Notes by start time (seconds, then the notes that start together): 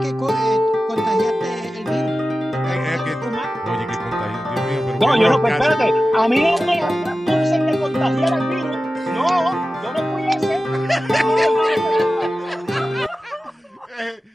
Already playing: C3 C4 G4
0.28 D#4 A4
0.73 G4
0.96 F3 A4
1.19 G4 C5
1.41 F3
1.64 F4
1.86 C3 D#4
1.96 G5
2.07 F5
2.19 D#5
2.30 G5
2.41 F5
2.53 C3 D#5
2.64 D5
2.76 C5
2.87 D#5
2.99 D#4 D5
3.11 C5
3.22 A#4
3.33 A4
3.44 G4
3.55 A4
3.66 F3 A#4
3.77 A4
3.88 G4
4.00 F4
4.11 F3 D#4
4.23 F4
4.34 D#4
4.45 D4
4.56 C3 C4 G4
5.01 C4 A4
5.23 C3 G4
5.68 D#4 A4
6.13 G4
6.36 F3 G4
6.59 F4 C5
6.74 F4
6.82 F3
6.90 F4
7.05 F4
7.27 C3 D#4
7.61 D#5
7.72 G4 F5
7.83 G5
7.94 C3 C4 D#5
8.05 C5
8.17 D5
8.29 D#5
8.40 D#4 D5
8.51 C5
8.63 A#4
8.73 A4
8.84 A#4
8.95 C5
9.06 F3 A#4
9.18 A4
9.29 A#4
9.40 C5
9.52 F3 A4
9.63 G4
9.74 F4
9.86 D#4
9.96 C3 C4 D#4
10.42 C4 G4
10.65 C3 G4
11.09 D#4 A4
11.55 G4
11.77 F3 A4
11.99 F4 C5
12.22 F3
12.68 C3 G4
12.80 F5
12.91 G5
13.02 F5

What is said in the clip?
que eh, contagiaste el virus? ¿Tú estás Eh, eh, que- tu Oye, que contagia, Dios mío, pero No, qué yo no, pues, espérate, a mí no me acusen de contagiar al virus. No, yo no fui ese. Eh,